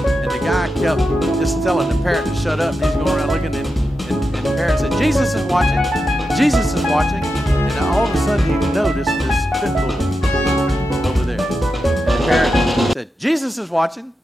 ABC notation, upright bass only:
X:1
M:4/4
L:1/16
Q:1/4=130
K:C#m
V:1 name="Upright bass" clef=bass
C,,2 z G,,,3 C,,4 G,,,4- G,,, C,, | C,,2 z G,,,3 C,,4 G,,,4- G,,, C,, | C,,2 z G,,,3 C,,4 G,,,4- G,,, C,, | C,,2 z E,,3 C,,4 E,,4- E,, C,, |
C,,2 z E,,3 C,,4 E,,4- E,, C,, | F,,2 z C,,3 F,,4 C,,4- C,, F,, | E,,2 z B,,,3 E,,4 E,,,2 F,,,2 G,,,2 |]